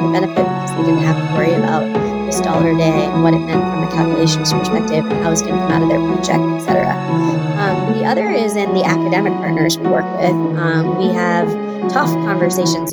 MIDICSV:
0, 0, Header, 1, 4, 480
1, 0, Start_track
1, 0, Key_signature, 4, "minor"
1, 0, Tempo, 394737
1, 447, Time_signature, 4, 2, 24, 8
1, 15682, End_track
2, 0, Start_track
2, 0, Title_t, "String section"
2, 0, Program_c, 0, 48
2, 0, Note_on_c, 0, 73, 82
2, 0, Note_on_c, 0, 76, 77
2, 0, Note_on_c, 0, 80, 74
2, 0, Note_on_c, 0, 87, 91
2, 399, Note_off_c, 0, 87, 0
2, 428, Note_off_c, 0, 76, 0
2, 428, Note_off_c, 0, 80, 0
2, 447, Note_on_c, 0, 78, 76
2, 447, Note_on_c, 0, 81, 75
2, 448, Note_on_c, 0, 88, 87
2, 2348, Note_off_c, 0, 78, 0
2, 2348, Note_off_c, 0, 81, 0
2, 2348, Note_off_c, 0, 88, 0
2, 2368, Note_on_c, 0, 76, 71
2, 2368, Note_on_c, 0, 80, 75
2, 2368, Note_on_c, 0, 87, 89
2, 4239, Note_off_c, 0, 73, 0
2, 4268, Note_off_c, 0, 80, 0
2, 4269, Note_off_c, 0, 76, 0
2, 4287, Note_on_c, 0, 78, 75
2, 4288, Note_on_c, 0, 71, 84
2, 4288, Note_on_c, 0, 81, 76
2, 6188, Note_off_c, 0, 71, 0
2, 6188, Note_off_c, 0, 78, 0
2, 6188, Note_off_c, 0, 81, 0
2, 6208, Note_on_c, 0, 73, 83
2, 6208, Note_on_c, 0, 76, 75
2, 6208, Note_on_c, 0, 80, 74
2, 8079, Note_off_c, 0, 87, 0
2, 8108, Note_off_c, 0, 76, 0
2, 8109, Note_off_c, 0, 80, 0
2, 8128, Note_on_c, 0, 78, 75
2, 8128, Note_on_c, 0, 81, 77
2, 8128, Note_on_c, 0, 88, 87
2, 10009, Note_off_c, 0, 73, 0
2, 10028, Note_off_c, 0, 78, 0
2, 10028, Note_off_c, 0, 81, 0
2, 10028, Note_off_c, 0, 88, 0
2, 10048, Note_on_c, 0, 61, 75
2, 10048, Note_on_c, 0, 64, 69
2, 10048, Note_on_c, 0, 68, 73
2, 10048, Note_on_c, 0, 75, 86
2, 11948, Note_off_c, 0, 61, 0
2, 11948, Note_off_c, 0, 64, 0
2, 11948, Note_off_c, 0, 68, 0
2, 11949, Note_off_c, 0, 75, 0
2, 11967, Note_on_c, 0, 75, 71
2, 11968, Note_on_c, 0, 57, 78
2, 11968, Note_on_c, 0, 66, 71
2, 11968, Note_on_c, 0, 71, 83
2, 13868, Note_off_c, 0, 57, 0
2, 13868, Note_off_c, 0, 66, 0
2, 13868, Note_off_c, 0, 71, 0
2, 13888, Note_on_c, 0, 49, 77
2, 13888, Note_on_c, 0, 61, 72
2, 13888, Note_on_c, 0, 68, 87
2, 15682, Note_off_c, 0, 49, 0
2, 15682, Note_off_c, 0, 61, 0
2, 15682, Note_off_c, 0, 68, 0
2, 15682, Note_off_c, 0, 75, 0
2, 15682, End_track
3, 0, Start_track
3, 0, Title_t, "Grand piano"
3, 0, Program_c, 1, 0
3, 0, Note_on_c, 1, 52, 62
3, 0, Note_on_c, 1, 64, 81
3, 193, Note_off_c, 1, 64, 0
3, 198, Note_off_c, 1, 52, 0
3, 441, Note_on_c, 1, 66, 121
3, 451, Note_on_c, 1, 54, 100
3, 895, Note_off_c, 1, 66, 0
3, 901, Note_off_c, 1, 54, 0
3, 930, Note_on_c, 1, 64, 81
3, 939, Note_on_c, 1, 52, 66
3, 1152, Note_off_c, 1, 64, 0
3, 1157, Note_off_c, 1, 52, 0
3, 1170, Note_on_c, 1, 63, 87
3, 1180, Note_on_c, 1, 51, 64
3, 1620, Note_off_c, 1, 63, 0
3, 1625, Note_off_c, 1, 51, 0
3, 1652, Note_on_c, 1, 66, 77
3, 1661, Note_on_c, 1, 54, 62
3, 1873, Note_off_c, 1, 66, 0
3, 1878, Note_off_c, 1, 54, 0
3, 1892, Note_on_c, 1, 69, 88
3, 1901, Note_on_c, 1, 57, 62
3, 2341, Note_off_c, 1, 69, 0
3, 2346, Note_off_c, 1, 57, 0
3, 2367, Note_on_c, 1, 68, 107
3, 2377, Note_on_c, 1, 56, 78
3, 2818, Note_off_c, 1, 68, 0
3, 2823, Note_off_c, 1, 56, 0
3, 2843, Note_on_c, 1, 66, 82
3, 2853, Note_on_c, 1, 54, 66
3, 3068, Note_off_c, 1, 66, 0
3, 3074, Note_off_c, 1, 54, 0
3, 3079, Note_on_c, 1, 64, 81
3, 3089, Note_on_c, 1, 52, 57
3, 3534, Note_off_c, 1, 64, 0
3, 3539, Note_off_c, 1, 52, 0
3, 3571, Note_on_c, 1, 66, 85
3, 3581, Note_on_c, 1, 54, 68
3, 3792, Note_off_c, 1, 66, 0
3, 3798, Note_off_c, 1, 54, 0
3, 3806, Note_on_c, 1, 64, 77
3, 3816, Note_on_c, 1, 52, 66
3, 4030, Note_off_c, 1, 64, 0
3, 4035, Note_off_c, 1, 52, 0
3, 4291, Note_on_c, 1, 66, 112
3, 4301, Note_on_c, 1, 54, 90
3, 4741, Note_off_c, 1, 66, 0
3, 4746, Note_off_c, 1, 54, 0
3, 4769, Note_on_c, 1, 64, 80
3, 4779, Note_on_c, 1, 52, 64
3, 4992, Note_off_c, 1, 64, 0
3, 4997, Note_off_c, 1, 52, 0
3, 5008, Note_on_c, 1, 63, 77
3, 5018, Note_on_c, 1, 51, 67
3, 5459, Note_off_c, 1, 63, 0
3, 5464, Note_off_c, 1, 51, 0
3, 5490, Note_on_c, 1, 66, 84
3, 5500, Note_on_c, 1, 54, 59
3, 5712, Note_off_c, 1, 66, 0
3, 5717, Note_off_c, 1, 54, 0
3, 5726, Note_on_c, 1, 69, 87
3, 5735, Note_on_c, 1, 57, 71
3, 6178, Note_off_c, 1, 69, 0
3, 6183, Note_off_c, 1, 57, 0
3, 6206, Note_on_c, 1, 68, 109
3, 6216, Note_on_c, 1, 56, 86
3, 6658, Note_off_c, 1, 68, 0
3, 6663, Note_off_c, 1, 56, 0
3, 6685, Note_on_c, 1, 66, 90
3, 6695, Note_on_c, 1, 54, 67
3, 6909, Note_off_c, 1, 66, 0
3, 6915, Note_off_c, 1, 54, 0
3, 6930, Note_on_c, 1, 64, 82
3, 6939, Note_on_c, 1, 52, 58
3, 7380, Note_off_c, 1, 64, 0
3, 7385, Note_off_c, 1, 52, 0
3, 7404, Note_on_c, 1, 66, 86
3, 7414, Note_on_c, 1, 54, 63
3, 7629, Note_off_c, 1, 66, 0
3, 7634, Note_off_c, 1, 54, 0
3, 7651, Note_on_c, 1, 64, 84
3, 7661, Note_on_c, 1, 52, 61
3, 7872, Note_off_c, 1, 64, 0
3, 7878, Note_off_c, 1, 52, 0
3, 8120, Note_on_c, 1, 66, 121
3, 8130, Note_on_c, 1, 54, 99
3, 8575, Note_off_c, 1, 66, 0
3, 8580, Note_off_c, 1, 54, 0
3, 8609, Note_on_c, 1, 64, 80
3, 8619, Note_on_c, 1, 52, 67
3, 8831, Note_off_c, 1, 64, 0
3, 8836, Note_off_c, 1, 52, 0
3, 8849, Note_on_c, 1, 63, 85
3, 8858, Note_on_c, 1, 51, 67
3, 9299, Note_off_c, 1, 63, 0
3, 9304, Note_off_c, 1, 51, 0
3, 9330, Note_on_c, 1, 66, 81
3, 9340, Note_on_c, 1, 54, 63
3, 9552, Note_off_c, 1, 66, 0
3, 9557, Note_off_c, 1, 54, 0
3, 9570, Note_on_c, 1, 69, 88
3, 9580, Note_on_c, 1, 57, 61
3, 10020, Note_off_c, 1, 69, 0
3, 10025, Note_off_c, 1, 57, 0
3, 10045, Note_on_c, 1, 68, 100
3, 10055, Note_on_c, 1, 56, 74
3, 10497, Note_off_c, 1, 68, 0
3, 10503, Note_off_c, 1, 56, 0
3, 10522, Note_on_c, 1, 66, 76
3, 10532, Note_on_c, 1, 54, 62
3, 10748, Note_off_c, 1, 66, 0
3, 10753, Note_off_c, 1, 54, 0
3, 10757, Note_on_c, 1, 64, 77
3, 10767, Note_on_c, 1, 52, 57
3, 11213, Note_off_c, 1, 64, 0
3, 11218, Note_off_c, 1, 52, 0
3, 11251, Note_on_c, 1, 66, 83
3, 11260, Note_on_c, 1, 54, 64
3, 11472, Note_off_c, 1, 66, 0
3, 11477, Note_off_c, 1, 54, 0
3, 11485, Note_on_c, 1, 64, 73
3, 11495, Note_on_c, 1, 52, 60
3, 11709, Note_off_c, 1, 64, 0
3, 11715, Note_off_c, 1, 52, 0
3, 11971, Note_on_c, 1, 66, 109
3, 11981, Note_on_c, 1, 54, 85
3, 12421, Note_off_c, 1, 66, 0
3, 12426, Note_off_c, 1, 54, 0
3, 12449, Note_on_c, 1, 64, 76
3, 12459, Note_on_c, 1, 52, 60
3, 12671, Note_off_c, 1, 64, 0
3, 12677, Note_off_c, 1, 52, 0
3, 12688, Note_on_c, 1, 63, 71
3, 12698, Note_on_c, 1, 51, 66
3, 13139, Note_off_c, 1, 63, 0
3, 13144, Note_off_c, 1, 51, 0
3, 13170, Note_on_c, 1, 66, 78
3, 13180, Note_on_c, 1, 54, 55
3, 13392, Note_off_c, 1, 66, 0
3, 13397, Note_off_c, 1, 54, 0
3, 13405, Note_on_c, 1, 69, 79
3, 13415, Note_on_c, 1, 57, 67
3, 13858, Note_off_c, 1, 69, 0
3, 13863, Note_off_c, 1, 57, 0
3, 13886, Note_on_c, 1, 68, 97
3, 13896, Note_on_c, 1, 56, 82
3, 14338, Note_off_c, 1, 68, 0
3, 14343, Note_off_c, 1, 56, 0
3, 14366, Note_on_c, 1, 66, 85
3, 14375, Note_on_c, 1, 54, 61
3, 14590, Note_off_c, 1, 66, 0
3, 14595, Note_off_c, 1, 54, 0
3, 14610, Note_on_c, 1, 64, 75
3, 14620, Note_on_c, 1, 52, 56
3, 15060, Note_off_c, 1, 64, 0
3, 15065, Note_off_c, 1, 52, 0
3, 15085, Note_on_c, 1, 66, 82
3, 15094, Note_on_c, 1, 54, 63
3, 15309, Note_off_c, 1, 66, 0
3, 15314, Note_off_c, 1, 54, 0
3, 15332, Note_on_c, 1, 64, 77
3, 15341, Note_on_c, 1, 52, 60
3, 15553, Note_off_c, 1, 64, 0
3, 15558, Note_off_c, 1, 52, 0
3, 15682, End_track
4, 0, Start_track
4, 0, Title_t, "808-style bass"
4, 0, Program_c, 2, 38
4, 447, Note_on_c, 2, 30, 115
4, 1599, Note_off_c, 2, 30, 0
4, 1648, Note_on_c, 2, 30, 112
4, 2108, Note_off_c, 2, 30, 0
4, 2368, Note_on_c, 2, 37, 113
4, 3059, Note_off_c, 2, 37, 0
4, 3088, Note_on_c, 2, 37, 104
4, 4048, Note_on_c, 2, 39, 99
4, 4066, Note_off_c, 2, 37, 0
4, 4276, Note_off_c, 2, 39, 0
4, 4287, Note_on_c, 2, 35, 119
4, 5439, Note_off_c, 2, 35, 0
4, 5488, Note_on_c, 2, 35, 112
4, 5948, Note_off_c, 2, 35, 0
4, 6207, Note_on_c, 2, 37, 115
4, 6575, Note_on_c, 2, 35, 105
4, 6593, Note_off_c, 2, 37, 0
4, 6910, Note_off_c, 2, 35, 0
4, 6927, Note_on_c, 2, 37, 104
4, 7619, Note_off_c, 2, 37, 0
4, 8127, Note_on_c, 2, 30, 118
4, 9279, Note_off_c, 2, 30, 0
4, 9327, Note_on_c, 2, 30, 113
4, 9788, Note_off_c, 2, 30, 0
4, 15682, End_track
0, 0, End_of_file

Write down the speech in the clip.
the benefit because they didn't have to worry about this dollar a day and what it meant from a calculations perspective and how it's going to come out of their paycheck, et cetera. Um, the other is in the academic partners we work with. Um, we have tough conversations